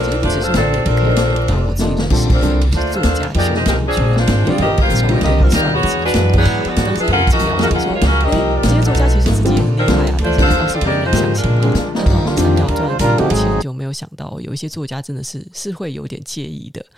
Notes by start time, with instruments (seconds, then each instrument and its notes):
Already playing: upright bass B1, saxophone section F3 C4 D4 A#4, hollow-body jazz guitar A#3 D4 A4 C5
0.12 ride
0.22 upright bass F1, saxophone section A3 D4 F4 C5, hollow-body jazz guitar A#3 D4 A4 C5, kick, ride
0.42 saxophone section D4 A4 C5 F5
0.54 upright bass A1, saxophone section F3 C4 D4 A4, hollow-body jazz guitar A#3 D4 A4 C5, snare, hi-hat pedal, ride
0.74 ride
0.85 upright bass A#1, saxophone section F3 C4 D4 A#4, hollow-body jazz guitar A#3 D4 A4 C5, kick, ride
1.04 grand piano F3 A#3 D#4 A4
1.16 hollow-body jazz guitar A#3 D4 A4 C5, snare, hi-hat pedal, ride
1.36 ride
1.48 upright bass F1, hollow-body jazz guitar A#3 D4 A4 C5, kick, ride
1.79 grand piano C3 F3 A#3 D#4, hollow-body jazz guitar A#3 D4 A4 C5, snare, hi-hat pedal
1.98 snare
2.10 upright bass A#1, grand piano D3 G3 C4 F4, hollow-body jazz guitar A#3 D4 A4 C5, kick, crash
2.30 saxophone section F3 C4 D4 A#4, kick, crash
2.41 upright bass C2, grand piano D3 G3 C4 D4, hollow-body jazz guitar A#3 D4 A4 C5, hi-hat pedal
2.61 ride
2.72 upright bass D2, saxophone section A3 D4 F4 C5, hollow-body jazz guitar A#3 D4 A4 C5, kick, ride
2.93 saxophone section D4 A4 C5 F5
3.03 upright bass D#2, hollow-body jazz guitar A#3 D4 A4 C5, kick, snare, hi-hat pedal, ride
3.23 ride
3.34 upright bass F2, grand piano F3 A#3 D#4 G4, hollow-body jazz guitar F3 A#3 D#4, saxophone section A#3 D#4 G4 D5, kick, ride
3.39 hollow-body jazz guitar G#4
3.54 saxophone section G#3 D#4 G4 C5, snare
3.66 upright bass C2, hollow-body jazz guitar F3 A#3 D#4 G#4, saxophone section G#3 D#4 G4 A#4, kick, snare, hi-hat pedal, ride
3.87 saxophone section F3 C4 D4 G#4
3.97 upright bass A#1, hollow-body jazz guitar A#2 G#3 C4 D4, kick, ride
4.17 saxophone section G#3 D4 F4 C5, snare
4.27 upright bass G#1, hollow-body jazz guitar A#2 G#3 C4 D4, kick, snare, hi-hat pedal, ride
4.47 grand piano D3 G3 C4 D4, saxophone section C4 F4 G#4 D5, muted upright bass stroke, ride
4.58 upright bass G1, hollow-body jazz guitar D#3 G3 C4 F4, saxophone section C4 G4 A#4 D#5, kick, ride
4.77 saxophone section A#3 F4 G4 C5, kick, crash
4.89 upright bass A#1, hollow-body jazz guitar D#3 G3 C4 F4, hi-hat pedal
5.09 grand piano D3 G3 C4 F4, saxophone section A#3 D#4 G4 D5, ride
5.21 upright bass C2, hollow-body jazz guitar D#3 G3 C4 F4, saxophone section C4 G4 A#4 D#5, kick, snare, ride
5.41 saxophone section G3 C4 F4 A#4, kick
5.52 upright bass D#2, hollow-body jazz guitar D#3 G3 C4 F4, saxophone section A#3 D#4 G4 D5, snare, hi-hat pedal, ride
5.73 saxophone section B3 F#4 G#4 C#5
5.82 upright bass E2, hollow-body jazz guitar E3 G#3 D4 F#4, kick, ride
6.04 saxophone section G#3 D4 F#4 B4
6.14 upright bass F#2, hollow-body jazz guitar E3 G#3 D4 F#4, kick, snare, hi-hat pedal, ride
6.33 grand piano F#3 B3 E4 G#4, saxophone section F#3 B3 D4 G#4, kick, ride
6.45 upright bass G#2, hollow-body jazz guitar E3 G#3 D4 F#4, kick, ride
6.65 saxophone section B3 F#4 G#4 D5, muted upright bass stroke, ride
6.76 upright bass G#2, hollow-body jazz guitar E3 G#3 D4 F#4, kick, snare, hi-hat pedal, ride
6.95 saxophone section D4 G#4, muted upright bass stroke, ride
7.00 saxophone section B4 E5
7.07 upright bass F#2, hollow-body jazz guitar F#2 F3 A#3 C#4, saxophone section F#5, kick, ride
7.12 saxophone section C#4 F4 A#4
7.19 upright bass F2
7.27 upright bass C#2, kick, crash
7.31 saxophone section C#4 F#4 A#4 D#5
7.39 upright bass F2, hollow-body jazz guitar F#2 F3 A#3 C#4, hi-hat pedal
7.57 grand piano F3 A#3 D#4 G#4, snare, ride
7.62 saxophone section C#4 F#4 A#4 F5
7.70 upright bass D#2, hollow-body jazz guitar F#2 F3 A#3 C#4, saxophone section C#4 F4 A#4 F#5, kick, ride
7.90 saxophone section A#3 F4 F#4, muted upright bass stroke
7.94 saxophone section C#5
8.00 upright bass C#2, hollow-body jazz guitar F#2 F3 A#3 C#4, kick, snare, hi-hat pedal, ride
8.05 saxophone section C#4 F#4 A#4 F5
8.20 saxophone section C4 G4 A#4 D#5, ride
8.32 upright bass C2, hollow-body jazz guitar C3 G3 A#3 D#4, grand piano F3 A#3 D#4 G4, kick, ride
8.55 saxophone section C4 G4 A#4 D5
8.63 upright bass A#1, hollow-body jazz guitar C3 G3 A#3 D#4, kick, snare, hi-hat pedal, ride
8.82 saxophone section F#3 B3 D#4 A4, ride
8.94 upright bass B1, hollow-body jazz guitar B2 F3 A3 D#4, kick, ride
9.24 upright bass G#1, hollow-body jazz guitar B2 F3 A3 D#4, kick, snare, hi-hat pedal, ride
9.45 grand piano D3 G3 C4 F4, ride
9.56 upright bass A#1, hollow-body jazz guitar A#3 D4 A4 C5, kick, ride
9.78 saxophone section F3 C4 D4 A#4
9.87 upright bass C2, grand piano D3 G3 C4 F4, hollow-body jazz guitar A#3 D4 A4 C5, kick, snare, hi-hat pedal, ride
10.07 ride
10.18 upright bass D2, hollow-body jazz guitar A#3 D4 A4 C5, kick, ride
10.22 saxophone section A3 D4 F4 C5
10.38 grand piano D3 G3 C4 F4, saxophone section D4 A4 C5 F5, kick, crash
10.50 upright bass D#2, hollow-body jazz guitar A#3 D4 A4 C5, hi-hat pedal
10.69 saxophone section F4 A4 D5, muted upright bass stroke, ride
10.73 saxophone section C4
10.80 hollow-body jazz guitar F2 D#3 G#3 C4, upright bass F2, kick, ride
10.85 saxophone section A#3 D#4 G4 D5
11.04 saxophone section G#3 D#4 F4 C5
11.13 hollow-body jazz guitar F2 D#3 G#3 C4, upright bass G#2, grand piano F3 A#3 D#4 G4, kick, snare, hi-hat pedal, ride
11.36 saxophone section G#3 D4 F4 A#4
11.43 upright bass A#2, hollow-body jazz guitar A#2 F3 G#3 D4, kick, ride
11.62 grand piano D3 G3 C4 G#4, ride
11.75 hollow-body jazz guitar A#2 F3 G#3 D4, upright bass D3, snare, hi-hat pedal
11.94 trombone section F3 G3 A#3 D#4, snare
12.06 upright bass G2, hollow-body jazz guitar D#3 G3 D4 F4, kick, crash
12.25 trombone section G3 A#3 D4 F4, muted upright bass stroke, snare
12.37 upright bass F2, grand piano D3 G3 C4 F4, hollow-body jazz guitar D#3 G3 D4 F4, trombone section F3 A#3 D4 G4, kick, hi-hat pedal, ride
12.57 ride
12.68 upright bass D#2, hollow-body jazz guitar D#3 G3 D4 F4, trombone section G3 D4 F4 A#4, kick, ride
12.88 trombone section G#3 D4 F4 C5
12.99 upright bass A#1, hollow-body jazz guitar D#3 G3 D4 F4, trombone section G3 D4 F4 A#4, kick, hi-hat pedal, ride
13.18 trombone section F3 A#3 D4 G4, grand piano A3 C4 D#4 F#4, muted upright bass stroke, ride
13.30 upright bass G#1, hollow-body jazz guitar G#2 F#3 A3 C4, trombone section F#3 C4 D#4 G#4, kick, ride